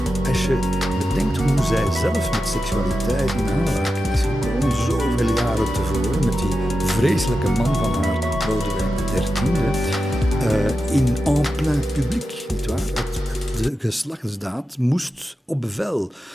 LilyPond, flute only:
\new Staff \with { instrumentName = "Flute" } { \time 4/4 \key b \minor \tempo 4 = 158 r8 ais''2. fis''8 | cis'''4 b''8 cis'''4 b''8 r4 | r8 g''2. d''8 | cis'''4 b''8 cis'''4 b''8 r4 |
r8 ais''2. fis''8 | cis'''4 b''8 cis'''4 b''8 r4 | r8 g''2. d''8 | r1 |
r1 | }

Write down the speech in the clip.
als je bedenkt hoe zij zelf met seksualiteit in aanraking is gekomen, zoveel jaren tevoren, met die vreselijke man van haar, Lodewijk XIII. Uh, in en plein publiek, nietwaar? Het, de geslachtsdaad moest op bevel